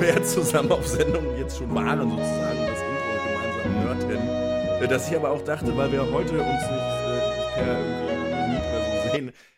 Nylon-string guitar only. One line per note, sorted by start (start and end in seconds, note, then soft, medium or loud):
0.00 0.71 B2 medium
0.00 0.71 E3 medium
0.00 1.22 G#3 medium
0.00 0.72 B3 medium
0.00 0.72 E4 medium
1.69 2.66 D#3 medium
1.69 2.67 A#3 medium
1.69 2.67 D#4 medium
1.69 2.67 G#4 medium
3.64 4.62 B2 medium
3.64 5.13 F#3 medium
3.64 4.63 B3 medium
3.64 4.63 D#4 medium
3.64 5.13 F#4 medium
5.61 6.60 B2 medium
5.61 6.60 D#3 medium
5.61 6.60 A#3 medium
5.61 7.11 B3 medium
5.61 7.11 F#4 medium
7.59 8.56 B2 medium
7.59 8.56 E3 medium
7.59 8.57 G#3 medium
7.59 8.57 B3 medium
7.59 8.57 F#4 medium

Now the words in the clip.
wir ja zusammen auf Sendung jetzt schon waren sozusagen und das Intro gemeinsam hörten, äh, dass ich aber auch dachte, weil wir heute uns nicht äh, per irgendwie Google Meet oder so sehen,